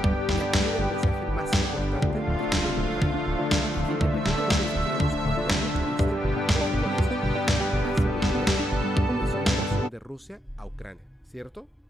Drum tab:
SD |-oo---o-|--o---o-|-oo---o-|--o---o-|
BD |ooo-o-o-|o-o-o-o-|o-o-o-o-|o-o-o-o-|

SD |-oo---o-|
BD |ooo-o-o-|